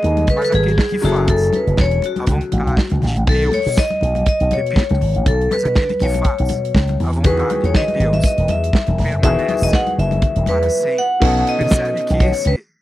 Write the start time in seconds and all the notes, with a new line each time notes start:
Already playing: G#3 G#4 B4 D#5 E5 F#5
0.03 D#2, closed hi-hat, muted conga
0.17 closed hi-hat, high conga
0.27 B4, kick, closed hi-hat, low conga
0.37 A4
0.42 B4, closed hi-hat
0.52 G#1 G#4, closed hi-hat, muted conga, high conga
0.68 closed hi-hat
0.78 kick, snare, muted conga
0.91 closed hi-hat, high conga
1.01 F#1 F#3 C#4 E4 F#4 G#4 A4, snare, open hi-hat, muted conga, low conga
1.16 closed hi-hat
1.28 F#1 A4, kick, closed hi-hat, muted conga, low conga
1.43 closed hi-hat
1.53 B4, closed hi-hat, muted conga, high conga
1.67 F#1, closed hi-hat
1.77 E1 C#5, kick, snare, muted conga
1.91 closed hi-hat
2.02 F#4, closed hi-hat, muted conga
2.16 closed hi-hat, high conga
2.27 C#2, kick, closed hi-hat, muted conga, low conga
2.41 closed hi-hat
2.52 A1, closed hi-hat, muted conga, high conga
2.67 B1, closed hi-hat
2.77 kick, snare
2.90 C#2, closed hi-hat, high conga
3.02 A1, snare, open hi-hat, muted conga, low conga
3.16 A1, closed hi-hat
3.27 B1 A4, kick, crash, low conga
3.42 closed hi-hat
3.52 C#5, closed hi-hat, muted conga, high conga
3.66 B2, closed hi-hat
3.76 D#5, kick, snare, muted conga
3.90 closed hi-hat, high conga
4.01 B1, closed hi-hat, muted conga
4.15 closed hi-hat, high conga
4.26 D#5, kick, closed hi-hat, muted conga
4.40 B1, closed hi-hat
4.51 B2 C#5, closed hi-hat, high conga
4.66 closed hi-hat
4.76 kick, snare, muted conga
4.89 C#2, closed hi-hat, high conga
5.01 G#1, open hi-hat, low conga
5.15 A1, closed hi-hat
5.26 B1 A4, kick, closed hi-hat, low conga
5.41 closed hi-hat
5.51 B4, closed hi-hat, muted conga, high conga
5.65 B2, closed hi-hat
5.75 kick, snare, muted conga
5.89 closed hi-hat, high conga
6.00 B1 C#5, closed hi-hat, muted conga
6.14 closed hi-hat, high conga
6.24 kick, closed hi-hat
6.38 B1, closed hi-hat
6.49 B2, closed hi-hat, high conga
6.65 closed hi-hat
6.75 C#2, kick, snare
6.87 closed hi-hat, high conga
7.00 E2, open hi-hat, muted conga, low conga
7.13 closed hi-hat
7.23 D#3 E3 B3 F#4 G#4 B4, kick, closed hi-hat, muted conga, low conga
7.39 closed hi-hat
7.50 closed hi-hat, muted conga, high conga
7.63 E2 C#5, closed hi-hat
7.74 D#5, kick, snare, muted conga
7.88 closed hi-hat, high conga
7.99 G#1, closed hi-hat
8.13 E5, closed hi-hat, high conga
8.23 D#5, kick, closed hi-hat, muted conga
8.38 E1, closed hi-hat
8.48 E2 E5, closed hi-hat, muted conga, high conga
8.64 closed hi-hat
8.73 kick, snare, muted conga
8.86 E1, closed hi-hat, high conga
8.98 E1, snare, open hi-hat, muted conga, low conga
9.12 F#1, closed hi-hat
9.22 E1 D#3 E3 B3 F#4 G#4 E5, kick, closed hi-hat, low conga
9.39 closed hi-hat
9.48 closed hi-hat, muted conga, high conga
9.62 E1 D#5, closed hi-hat
9.73 F#5, kick, snare
9.87 closed hi-hat, high conga
9.98 F#1 E5, closed hi-hat
10.11 closed hi-hat, high conga
10.22 kick, closed hi-hat, low conga
10.36 E1, closed hi-hat
10.46 E2 B4, closed hi-hat, muted conga, high conga
10.63 closed hi-hat
10.98 F#5
11.20 B1 B2 B3 C#4 D#4 A4, kick, crash
11.37 closed hi-hat
11.47 D#5, closed hi-hat
11.61 B2, closed hi-hat
11.71 B2, kick, snare
11.85 closed hi-hat
11.97 closed hi-hat
12.10 B1, closed hi-hat
12.20 C#5, kick, closed hi-hat
12.34 closed hi-hat
12.45 C#2 B4, closed hi-hat